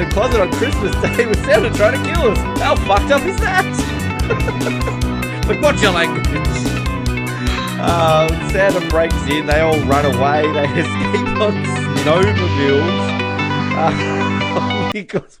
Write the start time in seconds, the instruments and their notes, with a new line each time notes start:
Already playing: clean electric guitar D3 A3 F#4
0.02 clean electric guitar A4
0.11 picked electric bass G1, clean electric guitar G2 B3 F#4 A4, kick, closed hi-hat
0.22 picked electric bass F#1, clean electric guitar C5
0.31 clean electric guitar F#4 A4, kick, snare, closed hi-hat
0.42 clean electric guitar B4
0.52 picked electric bass G2, clean electric guitar A4, snare, closed hi-hat
0.63 clean electric guitar D5
0.72 picked electric bass G1, clean electric guitar G3 C5, kick, snare, closed hi-hat
0.85 clean electric guitar B4
0.93 picked electric bass G1, clean electric guitar B3, kick, closed hi-hat
1.05 clean electric guitar A4
1.13 clean electric guitar F#4 C5, closed hi-hat
1.25 clean electric guitar A4
1.34 picked electric bass G1, clean electric guitar D3, kick, closed hi-hat
1.44 clean electric guitar C5
1.54 picked electric bass B1, clean electric guitar B3 D5, closed hi-hat
1.64 picked electric bass G1, clean electric guitar B4
1.74 clean electric guitar G2 B3 F#4 A4, snare, closed hi-hat
1.84 picked electric bass G2, clean electric guitar D5
1.95 clean electric guitar F#4 B4, closed hi-hat
2.04 clean electric guitar A4
2.15 picked electric bass D2, clean electric guitar G2 B3 F#4 A4, kick, closed hi-hat
2.25 picked electric bass B1, clean electric guitar C5
2.35 clean electric guitar F#4 A4, kick, closed hi-hat
2.45 clean electric guitar B4
2.56 picked electric bass G1, clean electric guitar G4, snare, closed hi-hat
2.65 clean electric guitar A4 D5
2.76 picked electric bass D2, clean electric guitar G3 C5, kick, closed hi-hat
2.86 clean electric guitar B4
2.97 picked electric bass G2, clean electric guitar B3, kick, closed hi-hat
3.07 clean electric guitar A4
3.17 clean electric guitar F#4 C5, closed hi-hat
3.28 clean electric guitar A4
3.38 clean electric guitar D3, kick, snare, closed hi-hat
3.49 clean electric guitar C5
3.58 clean electric guitar B3 D5, closed hi-hat
3.69 clean electric guitar B4
3.79 picked electric bass D2, clean electric guitar G2 B3 F#4 A4, snare, closed hi-hat
3.89 clean electric guitar D5
3.99 picked electric bass F#2, clean electric guitar F#4 B4, closed hi-hat
4.10 clean electric guitar A4
4.19 picked electric bass B1, clean electric guitar B2 D#4 F#4 A4, kick, closed hi-hat
4.30 picked electric bass A1, clean electric guitar C5
4.40 clean electric guitar F#4 A4, kick, snare, closed hi-hat
4.50 clean electric guitar B4
4.61 picked electric bass B2, clean electric guitar A4, snare, closed hi-hat
4.71 clean electric guitar D#5
4.80 picked electric bass B1, clean electric guitar B3 C5, kick, snare, closed hi-hat
4.91 clean electric guitar B4
5.01 picked electric bass B1, clean electric guitar D#4, kick, closed hi-hat
5.11 clean electric guitar A4
5.22 clean electric guitar F#4 C5, closed hi-hat
5.33 clean electric guitar A4
5.43 picked electric bass B1, clean electric guitar F#3, kick, closed hi-hat
5.53 clean electric guitar C5
5.63 picked electric bass D#2, clean electric guitar D#4 D#5, closed hi-hat
5.73 picked electric bass B1, clean electric guitar B4
5.83 clean electric guitar B2 D#4 F#4 A4, snare, closed hi-hat
5.94 picked electric bass B2, clean electric guitar D#5
6.04 clean electric guitar F#4 B4, closed hi-hat
6.15 clean electric guitar A4
6.24 picked electric bass F#2, clean electric guitar B2 D#4 F#4 A4, kick, closed hi-hat
6.35 picked electric bass D#2, clean electric guitar C5
6.45 clean electric guitar F#4 A4, kick, closed hi-hat
6.56 clean electric guitar B4
6.65 picked electric bass B1, clean electric guitar A4, snare, closed hi-hat
6.77 clean electric guitar D#5
6.86 picked electric bass F#2, clean electric guitar B3 C5, kick, closed hi-hat
6.97 clean electric guitar B4
7.06 picked electric bass B2, clean electric guitar D#4, kick, closed hi-hat
7.17 clean electric guitar A4
7.27 clean electric guitar F#4 C5, closed hi-hat
7.38 clean electric guitar A4
7.47 clean electric guitar F#3, kick, closed hi-hat
7.58 clean electric guitar C5
7.68 clean electric guitar D#4 D#5, closed hi-hat
7.79 clean electric guitar B4
7.88 picked electric bass F#2, clean electric guitar C3, snare, closed hi-hat
7.99 clean electric guitar D#5
8.08 picked electric bass D#2, clean electric guitar D#3 B4, closed hi-hat
8.20 clean electric guitar A4
8.28 picked electric bass E2, clean electric guitar E3 D4 F#4, kick, closed hi-hat
8.33 clean electric guitar A4
8.40 picked electric bass D2, clean electric guitar B4
8.49 clean electric guitar F#4 A4, kick, closed hi-hat
8.60 clean electric guitar B4
8.69 picked electric bass E3, clean electric guitar B4, snare, closed hi-hat
8.81 clean electric guitar D5
8.90 picked electric bass E2, clean electric guitar G3 C5, kick, closed hi-hat
9.01 clean electric guitar B4
9.10 picked electric bass E2, clean electric guitar D4, kick, snare, closed hi-hat
9.21 clean electric guitar A4
9.31 clean electric guitar F#4 B4, closed hi-hat
9.42 clean electric guitar A4
9.51 picked electric bass E2, clean electric guitar B2, kick, closed hi-hat
9.62 clean electric guitar C5
9.72 picked electric bass A2, clean electric guitar D4 D5, snare, closed hi-hat
9.83 picked electric bass E2, clean electric guitar B4
9.92 clean electric guitar E3, snare, closed hi-hat
10.03 picked electric bass F#2, clean electric guitar D5
10.12 clean electric guitar F#3 B4, closed hi-hat
10.23 clean electric guitar A4
10.33 clean electric guitar G2 B3 F#4 A4
10.44 clean electric guitar C5
10.54 clean electric guitar F#4 A4
10.64 clean electric guitar B4
10.75 clean electric guitar A4
10.85 clean electric guitar D5
10.95 clean electric guitar G3 C5
11.05 clean electric guitar B4
11.15 clean electric guitar B3
11.26 clean electric guitar A4
11.35 clean electric guitar F#4 C5
11.45 clean electric guitar A4
11.56 clean electric guitar D3
11.64 clean electric guitar C5
11.76 clean electric guitar B3 D5
11.86 clean electric guitar B4
11.95 clean electric guitar G2 B3 F#4 A4, snare
12.07 clean electric guitar D5, mid tom
12.16 clean electric guitar F#4 B4
12.23 floor tom
12.27 clean electric guitar A4
12.36 clean electric guitar G2 G3 B3 B4 D5, overdriven electric guitar G3 B3 D4 G4 B4
12.48 clean electric guitar B4
12.58 clean electric guitar B3
12.69 clean electric guitar F#5
12.79 clean electric guitar B4
12.88 clean electric guitar D5
12.99 clean electric guitar G3 B4
13.09 clean electric guitar D5
13.19 clean electric guitar F#4 B4
13.38 clean electric guitar D3 A4, overdriven electric guitar G3 B3 D4 G4 B4
13.50 clean electric guitar B4
13.58 overdriven electric guitar G3 B3 D4 G4 B4, clean electric guitar B3
13.71 clean electric guitar C5
13.80 clean electric guitar B4
13.90 clean electric guitar A4
13.98 clean electric guitar G2 G4 B4
14.20 clean electric guitar B3 B4
14.30 clean electric guitar A4
14.39 clean electric guitar G2 B4 D5, overdriven electric guitar G3 B3 D4 G4 B4
14.51 clean electric guitar B4
14.61 clean electric guitar B3
14.70 clean electric guitar F#5
14.81 clean electric guitar B4